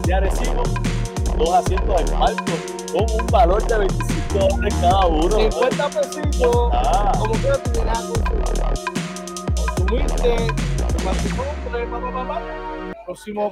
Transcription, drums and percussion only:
0.04 kick, closed hi-hat
0.35 closed hi-hat
0.45 closed hi-hat
0.65 open hi-hat
0.76 low woodblock
0.85 snare, clap, closed hi-hat
1.05 closed hi-hat
1.16 kick, closed hi-hat
1.26 closed hi-hat
1.46 open hi-hat
1.66 kick, closed hi-hat
1.77 low woodblock
1.98 closed hi-hat
2.07 closed hi-hat
2.27 open hi-hat
2.38 low woodblock
2.47 snare, clap, closed hi-hat
2.68 closed hi-hat
2.79 closed hi-hat
2.88 closed hi-hat
2.99 kick
3.08 open hi-hat
3.19 low woodblock
3.28 kick, closed hi-hat
3.60 closed hi-hat
3.69 closed hi-hat
3.89 open hi-hat
4.00 low woodblock
4.10 snare, clap, closed hi-hat
4.30 closed hi-hat
4.41 kick, closed hi-hat
4.50 closed hi-hat
4.70 open hi-hat
4.91 kick, closed hi-hat
5.02 low woodblock
5.22 closed hi-hat
5.31 closed hi-hat
5.51 open hi-hat
5.63 low woodblock
5.72 snare, clap, closed hi-hat
5.92 closed hi-hat
6.03 closed hi-hat
6.12 closed hi-hat
6.23 kick
6.33 open hi-hat
6.44 low woodblock
6.53 kick, closed hi-hat
6.84 closed hi-hat
6.93 closed hi-hat
7.14 open hi-hat
7.25 low woodblock
7.34 snare, clap, closed hi-hat
7.54 closed hi-hat
7.65 kick, closed hi-hat
7.74 closed hi-hat
7.95 open hi-hat
8.15 kick, closed hi-hat
8.26 low woodblock
8.46 closed hi-hat
8.55 closed hi-hat
8.76 open hi-hat
8.87 low woodblock
8.96 snare, clap, closed hi-hat
9.16 closed hi-hat
9.27 closed hi-hat
9.37 closed hi-hat
9.48 kick
9.57 open hi-hat
9.68 low woodblock
9.77 kick, closed hi-hat
9.88 low woodblock
10.08 closed hi-hat
10.18 closed hi-hat
10.38 open hi-hat
10.49 low woodblock
10.58 snare, clap, closed hi-hat
10.78 closed hi-hat
10.89 kick, closed hi-hat
10.99 snare, closed hi-hat
11.12 snare
11.19 open hi-hat
11.26 snare

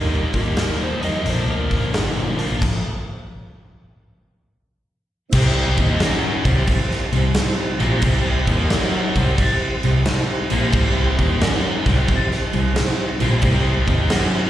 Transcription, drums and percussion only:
0.34 kick, open hi-hat
0.57 snare, open hi-hat
1.03 open hi-hat
1.26 open hi-hat
1.71 kick, open hi-hat
1.94 snare, open hi-hat
2.39 open hi-hat
2.62 kick, crash
5.32 kick, crash
5.77 kick, crash
6.00 snare, crash
6.45 kick, crash
6.67 kick, crash
6.91 snare
7.13 crash
7.34 snare, crash
7.80 crash
8.02 kick, crash
8.47 kick, crash
8.70 snare, crash
9.16 kick, crash
9.38 kick, crash
9.83 crash
10.05 snare, crash
10.50 crash
10.72 kick, crash
11.19 kick, crash
11.41 snare, crash
11.86 kick, snare, crash
12.08 kick, crash
12.31 snare
12.53 crash
12.76 snare, crash
13.20 crash
13.42 kick, crash
13.87 kick, crash
14.10 snare, crash

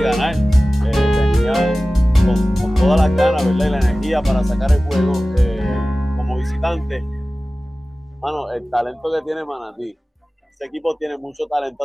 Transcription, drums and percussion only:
0.12 cross-stick, closed hi-hat
0.33 closed hi-hat
0.52 kick, closed hi-hat
0.73 closed hi-hat
0.93 cross-stick, closed hi-hat
1.13 kick, closed hi-hat
1.34 kick, closed hi-hat
1.54 cross-stick, closed hi-hat
1.75 closed hi-hat
1.95 closed hi-hat
2.15 kick, cross-stick, closed hi-hat
2.36 closed hi-hat
2.56 closed hi-hat
2.76 kick, cross-stick, closed hi-hat
2.97 kick, closed hi-hat
3.18 closed hi-hat
3.38 cross-stick, closed hi-hat
3.60 closed hi-hat
3.81 kick, closed hi-hat
4.03 closed hi-hat
4.25 cross-stick, closed hi-hat
4.46 closed hi-hat
4.69 kick, closed hi-hat
4.91 cross-stick, closed hi-hat
5.14 closed hi-hat
5.37 kick, closed hi-hat

